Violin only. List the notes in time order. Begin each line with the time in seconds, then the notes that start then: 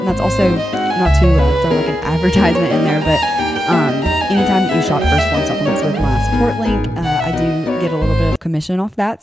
Already playing: B4
0.09 C5
0.59 D#5
0.73 F#5
0.90 G#5
1.05 E5
1.23 C#5
1.38 B4
1.70 A#4
1.87 G#4
2.05 A#4
2.55 C#5
2.70 D#5
2.88 G5
3.04 A#5
3.22 G#5
3.38 G5
3.55 G5
3.72 E5
3.88 D#5
4.04 A#5
4.21 G#5
4.36 F#5
4.69 E5
4.87 D#5
5.01 G5
5.18 E5
5.34 D#5
5.65 C#5
5.82 D#5
5.98 G#5
7.04 F#5
7.20 E5
7.36 D#5
7.69 C#5
7.87 B4
8.01 C5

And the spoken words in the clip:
And that's also not to uh, throw like an advertisement in there, but um, anytime that you shop 1st Phorm supplements with my support link, uh, I do get a little bit of commission off that.